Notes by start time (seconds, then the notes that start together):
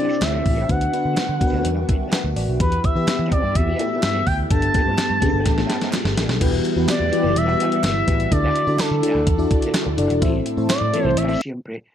Already playing: C3 C4 D4 E4 G4 D5
0.00 G4 C5
0.22 D2 E5, snare, clap, closed hi-hat
0.46 A1, kick, open hi-hat
0.68 D2 D3 B3 D4 F#4 B4 F#5, kick, closed hi-hat
0.81 closed hi-hat
0.93 B3 D4 F#4 B4, closed hi-hat
1.05 D3
1.17 muted picked electric bass stroke, snare, clap, closed hi-hat
1.29 D3
1.40 B3 D4 F#4 A#4 G5, kick, closed hi-hat
1.47 B4
1.53 D2
1.65 E2 F#5, closed hi-hat
1.89 E5, kick, closed hi-hat
2.12 B4 F#5, snare, clap, closed hi-hat
2.24 D2
2.36 A1 D5 F#5, open hi-hat
2.48 B1
2.60 E2 E3 B3 E4 G4 B4, kick, closed hi-hat
2.72 closed hi-hat
2.84 E5, kick, closed hi-hat
2.95 E3 B3 E4 G4 B4
3.07 muted picked electric bass stroke, snare, clap, closed hi-hat
3.19 E3
3.32 D5, kick, closed hi-hat
3.44 G2
3.55 E2 E5, kick, closed hi-hat
3.79 B3 E4 F#4 A4, closed hi-hat
3.85 G4
4.03 G2 E5, snare, clap, closed hi-hat
4.26 D2 G5, kick, open hi-hat
4.50 G1 G2 A3 B3 D4 G4 A4 A5, kick, closed hi-hat
4.62 closed hi-hat
4.74 B3 D4 G4 A4, kick, closed hi-hat
4.86 G2
4.98 muted picked electric bass stroke, snare, clap, closed hi-hat
5.10 G2
5.22 B3 D4 G4 G#4, kick, closed hi-hat
5.29 A4
5.34 G1
5.46 A1, kick, snare, closed hi-hat
5.58 snare
5.70 snare, closed hi-hat
5.81 snare, closed hi-hat
5.93 snare, clap, closed hi-hat
6.05 G1, snare
6.17 A1, snare, closed hi-hat
6.29 B1, snare
6.41 E1 E3 G3 B3 E4 F#4 G4 B4 F#5, kick, closed hi-hat, crash
6.65 closed hi-hat
6.76 E2 E3 B3 E4 F#4 G4 B4
6.88 D5, snare, clap, closed hi-hat, tambourine
7.00 E2
7.12 E3 B3 E4 F#4 G4 D5, closed hi-hat
7.24 F#1
7.36 E1 E5, closed hi-hat
7.47 B3 E4 F#4 G4 B4
7.60 closed hi-hat
7.72 closed hi-hat
7.84 G1 E5, snare, clap, closed hi-hat, tambourine
8.07 A1 B3 E4 F#4 G4 B4, kick, closed hi-hat
8.20 closed hi-hat
8.31 D2 D3 D4 E4 F#4 A4 D5, kick, closed hi-hat
8.56 closed hi-hat
8.67 D3 D4 E4 F#4 A4 D5
8.79 A4, muted picked electric bass stroke, snare, clap, closed hi-hat, tambourine
8.91 D3
9.02 D4 E4 F#4 A4 D5, closed hi-hat
9.15 D2
9.27 E2, kick, closed hi-hat
9.38 D4 E4 F#4 A4 D5
9.51 kick, closed hi-hat
9.62 closed hi-hat
9.74 snare, clap, closed hi-hat, tambourine
9.87 D2
9.97 F#1 D4 E4 F#4 A4 D5, closed hi-hat
10.10 E1, closed hi-hat
10.22 A1 A2 E3 A3 C4 E4 A4 C5 E5, kick, closed hi-hat
10.46 closed hi-hat
10.57 A2 E3 C4 E4 A4 C5 E5
10.70 D5, muted picked electric bass stroke, snare, clap, closed hi-hat, tambourine
10.81 A2
10.93 E3 C4 E4 A4 C5 E5, closed hi-hat
11.05 C2 C5
11.17 A1 E5, closed hi-hat
11.28 C4 E4 A4 C5 E5